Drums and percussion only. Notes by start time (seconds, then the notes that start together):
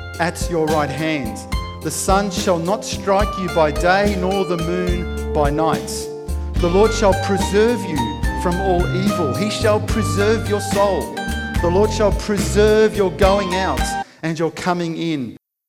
0.14 closed hi-hat
0.42 kick, closed hi-hat
0.69 snare, closed hi-hat
0.97 closed hi-hat
1.25 closed hi-hat
1.53 kick, closed hi-hat
1.81 closed hi-hat
2.09 kick, closed hi-hat
2.37 snare, closed hi-hat
2.65 closed hi-hat
2.93 closed hi-hat
3.21 kick, closed hi-hat
3.49 closed hi-hat
3.77 kick, closed hi-hat
4.06 snare, closed hi-hat
4.34 closed hi-hat
4.61 closed hi-hat
4.89 kick, closed hi-hat
5.17 closed hi-hat
5.45 kick, closed hi-hat
5.73 snare, closed hi-hat
6.01 closed hi-hat
6.28 closed hi-hat
6.56 kick, crash
6.84 closed hi-hat
7.12 closed hi-hat
7.40 snare, closed hi-hat
7.68 closed hi-hat
7.96 closed hi-hat
8.23 kick, closed hi-hat
8.51 closed hi-hat
8.79 kick, closed hi-hat
9.07 snare, closed hi-hat
9.34 closed hi-hat
9.63 closed hi-hat
9.89 kick, clap, closed hi-hat
10.17 closed hi-hat
10.45 closed hi-hat
10.72 snare, clap, closed hi-hat
11.01 closed hi-hat
11.28 closed hi-hat
11.55 kick, clap, closed hi-hat
11.83 clap, closed hi-hat
12.12 kick, closed hi-hat
12.38 snare, clap, closed hi-hat
12.53 clap
12.67 clap, closed hi-hat
12.94 closed hi-hat
13.22 kick, clap, crash
13.50 ride
13.78 kick, clap, ride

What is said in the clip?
at your right hand. The sun shall not strike you by day, nor the moon by night. The Lord shall preserve you from all evil. He shall preserve your soul. The Lord shall preserve your going out and your coming in.